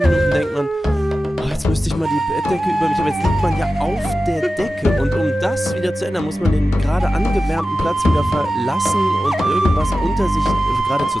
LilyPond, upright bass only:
\new Staff \with { instrumentName = "Upright bass" } { \clef bass \time 6/8 \tempo 4. = 75 g,,8 r4 d,4. | g,,8 r2 r8 | g,,2 r4 | g,,8 r2 r8 |
g,,2 r4 | g,,8 r2 r8 | g,,2 r4 | }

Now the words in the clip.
Minuten denkt man, oh, jetzt müsste ich mal die Bettdecke über mich, aber jetzt liegt man ja auf der Decke und um das wieder zu ändern, muss man den gerade angewärmten Platz wieder verlassen und irgendwas unter sich, gerade zu